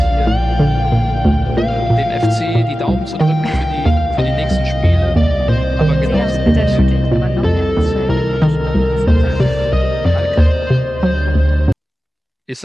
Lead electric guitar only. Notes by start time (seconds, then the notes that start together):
Already playing: F5
0.27 G5
1.57 F5
3.21 G5
3.85 F5
4.18 D#5
5.16 D5
5.49 C5
6.14 D#5
7.44 A4
8.10 A#4
9.07 C5
9.40 D5
9.73 D#5
10.05 D5
10.38 C5